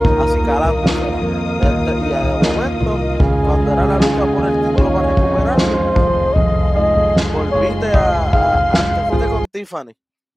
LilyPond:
<<
  \new Staff \with { instrumentName = "String section" } { \time 4/4 \key f \phrygian \tempo 4 = 76 << { <bes' ees'''>1 | <aes' aes''>2.~ <aes' aes''>8 <aes' c'''>8~ | <aes' c'''>1 | } \\ { <ees'' f''>1~ | <ees'' f''>1~ | <ees'' f''>1 | } >> }
  \new Staff \with { instrumentName = "Flugelhorn" } { \time 4/4 \key f \phrygian bes'4. r2 r8 | aes'4 aes'4 des''4 c''4 | ees''8 ees''8 r8 des''8 ees''8 f''4 aes'8 | }
  \new Staff \with { instrumentName = "Grand piano" } { \time 4/4 \key f \phrygian ees4 <ees' f' bes'>4 <ees' f' bes'>4 <ees' f' bes'>4 | des4 <des' ees' f'>4 <des' ees' f'>4 <des' ees' f'>8 f8~ | f8 <ees' f' aes'>4 <ees' f' aes'>4 <ees' f' aes'>4 f8 | }
  \new Staff \with { instrumentName = "Steel-string acoustic guitar" } { \time 4/4 \key f \phrygian ees8 bes8 f'8 bes8 f'8 ees'8 bes8 f'8 | des8 aes8 f'8 aes8 f'8 ees'8 aes8 f,8 | f,8 aes8 f'8 aes8 f'8 c'8 aes8 f'8 | }
  \new Staff \with { instrumentName = "Fretless electric bass" } { \clef bass \time 4/4 \key f \phrygian ees,4. f,8 ees,4. c,8 | des,4. ees,4 f,4 f,,8 | f,,4. ges,,8 f,,4. aes,,8 | }
  \new DrumStaff \with { instrumentName = "Drums" } \drummode { \time 4/4 <bd tomfh>8. tomfh16 sn4 <bd tomfh>8. tomfh16 sn8 tomfh8 | <bd tomfh>8. tomfh16 sn4 <bd tomfh>8 bd16 tomfh16 sn8 <bd tomfh>8 | tomfh8. tomfh16 sn4 <bd tomfh>8 bd16 tomfh16 sn8 tomfh8 | }
>>